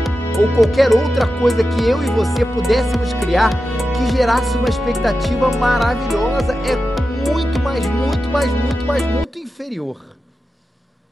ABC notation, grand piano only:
X:1
M:4/4
L:1/8
Q:1/4=104
K:C#m
V:1 name="Grand piano"
B, B B, B B, E B, G | B, B B, F B, B B, B | C F C A C E C A | B, E B, G B, B B, E |]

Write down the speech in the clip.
ou qualquer outra coisa que eu e você pudéssemos criar que gerasse uma expectativa maravilhosa, é muito mais, muito mais, muito mais, muito inferior.